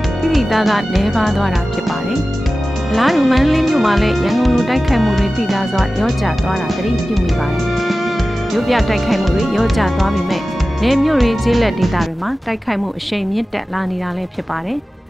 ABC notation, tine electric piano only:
X:1
M:4/4
L:1/16
Q:"Swing 16ths" 1/4=99
K:Db
V:1 name="Tine electric piano" clef=bass
[D,F,G,B,]4- [D,F,G,B,] z [D,G,B,A]3 z [D,G,B,D]4- [D,G,B,D] z | [D,F,CE]2 z [D,F,CE]2 z [C,F,CE]3 z [D,F,CF]4- [D,F,CF] z | [_C,=C,A,B,G]4- [_C,=C,A,B,G] z [C,A,B,G]3 z [C,A,B,FG]4- [C,A,B,FG] z | [=D,G,A,B,]2 z [D,A,B,=D]2 z [D,A,B,A]3 z [D,A,B,G]4- [D,A,B,G] z |
[E,G,DF]4- [E,G,DF] z [E,G,DF]2 z2 [D,A,B,G]4- [D,A,B,G] z |]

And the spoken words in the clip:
တိတိသားသားနှဲပါသွားတာဖြစ်ပါတယ်။လာဒူမန္တလေးမြို့မှာလည်းရန်ကုန်လိုတိုက်ခိုက်မှုတွေတည်သားစွာရော့ကျသွားတာသတိပြုမိပါတယ်။မြို့ပြတိုက်ခိုက်မှုတွေရော့ကျသွားပေမဲ့နေမြို့တွေကျေးလက်ဒေသတွေမှာတိုက်ခိုက်မှုအရှိန်မြင့်တက်လာနေတာလည်းဖြစ်ပါတယ်။